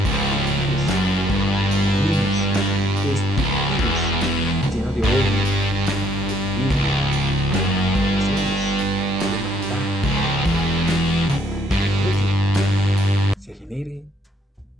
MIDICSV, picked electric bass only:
0, 0, Header, 1, 2, 480
1, 0, Start_track
1, 0, Tempo, 833333
1, 32, Time_signature, 4, 2, 24, 8
1, 7681, End_track
2, 0, Start_track
2, 0, Title_t, "Picked electric bass"
2, 0, Program_c, 0, 34
2, 27, Note_on_c, 0, 25, 99
2, 485, Note_off_c, 0, 25, 0
2, 506, Note_on_c, 0, 30, 96
2, 731, Note_off_c, 0, 30, 0
2, 744, Note_on_c, 0, 31, 108
2, 1921, Note_off_c, 0, 31, 0
2, 1944, Note_on_c, 0, 25, 93
2, 2168, Note_off_c, 0, 25, 0
2, 2182, Note_on_c, 0, 28, 87
2, 2641, Note_off_c, 0, 28, 0
2, 2658, Note_on_c, 0, 25, 84
2, 2885, Note_off_c, 0, 25, 0
2, 2902, Note_on_c, 0, 31, 94
2, 3840, Note_off_c, 0, 31, 0
2, 3860, Note_on_c, 0, 25, 87
2, 4319, Note_off_c, 0, 25, 0
2, 4335, Note_on_c, 0, 30, 92
2, 4563, Note_off_c, 0, 30, 0
2, 4580, Note_on_c, 0, 31, 98
2, 5761, Note_off_c, 0, 31, 0
2, 5780, Note_on_c, 0, 25, 94
2, 6007, Note_off_c, 0, 25, 0
2, 6021, Note_on_c, 0, 28, 92
2, 6482, Note_off_c, 0, 28, 0
2, 6507, Note_on_c, 0, 25, 85
2, 6732, Note_off_c, 0, 25, 0
2, 6745, Note_on_c, 0, 31, 91
2, 7681, Note_off_c, 0, 31, 0
2, 7681, End_track
0, 0, End_of_file